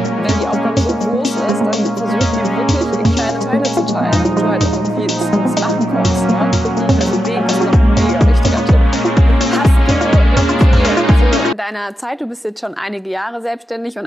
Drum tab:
HH |--o---o---o---o-|--o---o--oo---o-|--o---o---o---o-|--o---o--oo---o-|
SH |x-xxx-xxx-xxx-xx|x-xxx-xxx-xxx-xx|x-xxx-xxx-xxx-xx|x-xxx-xxx-xxx-xx|
T2 |--o---o---------|--o---o--o------|--o---o---------|--o---o--o------|
BD |----------------|----------------|----------------|----------------|

HH |--o---o---o---o-|--o---o--oo---o-|
SH |x-xxx-xxx-xxx-xx|x-xxx-xxx-xxx-xx|
T2 |--o---o---------|--o---o--o------|
BD |o---o---o---o---|o---o---o---o---|